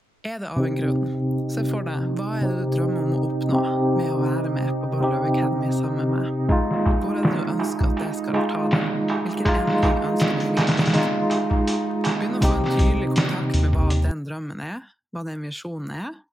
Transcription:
0.56 2.38 C3 medium
0.56 2.39 C4 medium
0.56 12.44 D#4 medium
0.56 2.39 D#4 medium
0.56 2.40 G4 medium
2.41 3.49 C3 medium
2.41 3.50 C4 medium
2.41 3.50 D#4 medium
2.45 3.51 G4 medium
3.52 4.97 C3 medium
3.52 4.98 C4 medium
3.52 4.98 D#4 medium
3.52 4.99 G4 medium
5.00 6.45 C3 medium
5.00 6.46 C4 medium
5.00 6.46 D#4 medium
5.00 6.47 G4 medium
6.49 8.30 G#3 medium
6.49 8.31 D#4 medium
6.49 8.32 F4 medium
6.49 kick loud
6.49 closed hi-hat medium
6.49 darbuka tek medium
6.70 snare soft
6.70 darbuka tek soft
6.85 kick medium
6.85 closed hi-hat medium
6.85 darbuka tek medium
7.06 darbuka tek soft
7.23 snare medium
7.23 closed hi-hat medium
7.23 darbuka tek soft
7.43 darbuka tek soft
7.59 closed hi-hat medium
7.59 darbuka tek medium
7.80 kick medium
7.80 darbuka tek soft
7.97 closed hi-hat medium
7.97 darbuka tek medium
8.18 darbuka tek soft
8.34 9.41 G#3 medium
8.34 9.42 D#4 medium
8.34 9.43 F4 medium
8.34 closed hi-hat medium
8.34 darbuka tek medium
8.56 darbuka tek soft
8.71 snare loud
8.71 closed hi-hat medium
8.71 darbuka tek soft
8.92 darbuka tek soft
9.08 closed hi-hat medium
9.08 darbuka tek medium
9.29 darbuka tek soft
9.45 10.90 G#3 medium
9.45 10.91 D#4 medium
9.45 10.91 F4 loud
9.45 kick medium
9.45 closed hi-hat medium
9.45 darbuka tek medium
9.65 snare soft
9.65 darbuka tek soft
9.83 kick medium
9.83 closed hi-hat medium
9.83 darbuka tek medium
10.04 darbuka tek soft
10.20 snare loud
10.20 closed hi-hat medium
10.20 darbuka tek medium
10.40 closed hi-hat soft
10.40 darbuka tek soft
10.57 snare medium
10.57 closed hi-hat medium
10.57 darbuka tek medium
10.67 snare medium
10.67 closed hi-hat medium
10.76 snare medium
10.76 closed hi-hat medium
10.76 darbuka tek soft
10.86 snare medium
10.86 closed hi-hat medium
10.93 12.38 G#3 medium
10.93 12.39 D#4 medium
10.93 snare medium
10.93 closed hi-hat medium
10.93 darbuka tek soft
10.97 12.40 F4 medium
11.14 darbuka tek soft
11.30 closed hi-hat medium
11.30 darbuka tek medium
11.50 kick medium
11.50 darbuka tek soft
11.67 closed hi-hat medium
11.67 darbuka tek medium
11.88 darbuka tek soft
12.04 snare soft
12.04 closed hi-hat medium
12.04 darbuka tek medium
12.24 darbuka tek soft
12.41 12.60 C2 loud
12.41 14.11 C3 medium
12.41 14.11 C4 medium
12.41 14.11 D#4 medium
12.41 14.11 G4 medium
12.41 kick loud
12.41 closed hi-hat medium
12.64 snare soft
12.79 12.97 C2 medium
12.79 kick medium
12.79 closed hi-hat medium
13.16 snare loud
13.16 closed hi-hat medium
13.54 14.11 D#2 medium
13.54 closed hi-hat medium
13.73 kick medium
13.90 closed hi-hat medium

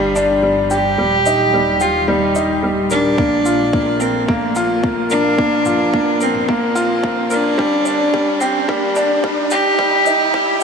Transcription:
0.00 0.96 G1 medium
0.00 0.43 G3 medium
0.00 0.16 D4 medium
0.00 0.44 D4 medium
0.00 0.71 G4 medium
0.00 riser medium
0.16 0.42 D4 loud
0.16 shaker medium
0.43 0.59 G3 medium
0.71 0.97 G4 medium
0.71 1.83 G4 loud
0.71 shaker medium
0.98 3.16 D#1 medium
0.98 1.14 G3 medium
1.26 1.52 D#4 medium
1.26 shaker medium
1.53 1.80 G3 medium
1.80 2.10 F4 medium
1.80 2.07 G4 medium
1.80 shaker medium
2.08 2.24 G3 medium
2.08 2.64 D#4 medium
2.35 2.62 D#4 medium
2.35 shaker medium
2.63 2.90 G3 medium
2.90 4.01 D4 loud
2.90 3.07 A#4 medium
2.90 shaker medium
3.18 7.56 A#1 medium
3.18 3.34 A#3 medium
3.18 kick loud
3.46 3.72 F4 medium
3.46 shaker medium
3.73 3.99 A#3 medium
3.73 kick loud
4.00 4.29 C4 medium
4.00 4.27 A#4 medium
4.00 shaker medium
4.27 4.83 A#3 medium
4.27 4.44 A#3 medium
4.27 kick loud
4.55 4.83 F4 loud
4.55 shaker medium
4.83 4.99 A#3 medium
4.83 kick loud
5.10 6.24 D4 loud
5.10 5.37 A#4 medium
5.10 shaker medium
5.38 5.54 A#3 medium
5.38 kick medium
5.65 5.92 F4 medium
5.65 mid tom medium
5.65 shaker medium
5.93 6.20 A#3 medium
5.93 kick medium
6.20 6.53 C4 medium
6.20 6.47 A#4 medium
6.20 shaker medium
6.35 mid tom medium
6.48 6.65 A#3 loud
6.48 7.05 A#3 medium
6.48 kick loud
6.75 7.02 F4 loud
6.75 shaker medium
7.03 7.19 A#3 medium
7.03 kick loud
7.30 8.42 D4 loud
7.30 7.57 A#4 medium
7.30 shaker medium
7.58 9.77 G1 medium
7.58 7.74 G3 medium
7.58 kick medium
7.86 8.12 D4 medium
7.86 shaker medium
8.13 8.40 G3 medium
8.13 kick medium
8.40 8.71 C4 medium
8.40 8.68 G4 medium
8.40 shaker medium
8.68 8.85 G3 loud
8.68 9.25 A#3 medium
8.68 kick loud
8.96 9.23 D4 loud
8.96 shaker medium
9.24 9.40 G3 medium
9.24 kick loud
9.51 10.63 G4 loud
9.51 9.78 G4 medium
9.51 shaker medium
9.79 10.63 D#1 medium
9.79 9.95 G3 medium
9.79 kick loud
10.06 10.33 D#4 medium
10.06 mid tom medium
10.06 shaker medium
10.34 10.61 G3 medium
10.34 kick loud

